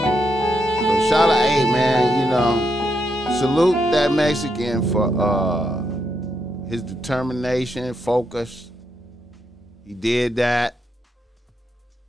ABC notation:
X:1
M:12/8
L:1/16
Q:3/8=44
K:F#m
V:1 name="Violin"
A12 G6 ^E3 z3 | z24 |]
V:2 name="Grand piano"
[Ff]2 [Gg]2 [Aa]2 [Gg]4 [Ff]2 [^E^e]2 [Gg]2 [Ff]2 [Ee]6 | [F,,,C,,F,A,CFf]24 |]
V:3 name="Grand piano" clef=bass
C,,2 F,2 A,2 F,2 C,2 F,2 C,,2 G,2 B,2 G,2 G,,2 G,2 | z24 |]